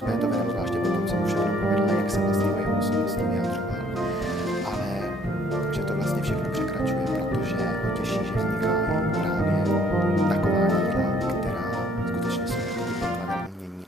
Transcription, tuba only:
X:1
M:2/4
L:1/8
Q:1/4=116
K:Bb
V:1 name="Tuba" clef=bass
B,,2 F,,2 | _A,,2 A,,2 | G,,2 G,,2 | F,,2 C,,2 |
F,,2 C,,2 | D,,2 D,,2 | C,,2 C,,2 | B,,,2 B,,,2 |
A,,,2 A,,,2 | G,,2 G,,2 | F,,2 C,,2 | B,,2 F,,2 |
B,,2 F,,2 |]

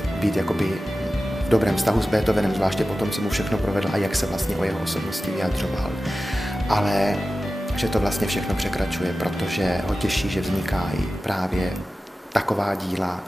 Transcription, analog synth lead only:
X:1
M:4/4
L:1/8
Q:1/4=110
K:G
V:1 name="Analog synth lead"
e d2 d3 g f- | f e2 d e d3 | B d2 c3 g f- | f e2 d g4- |
g6 z2 | z8 |]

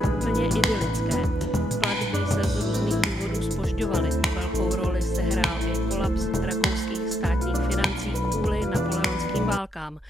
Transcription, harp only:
X:1
M:4/4
L:1/16
Q:"Swing 16ths" 1/4=100
K:Am
V:1 name="Harp"
^G, B, z B, B,3 B, z2 G,2 B,2 D D | A, E C E3 A z A E C z A,2 A z | A z2 A, A, E3 A A, A,2 A,2 A z | B, F D F3 B z B F D z B,2 B z |]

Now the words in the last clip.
úplně idylické. Platby se z různých důvodů spožďovaly. Velkou roli se hrál i kolaps rakouských státních financí kvůli napoleonským válkám.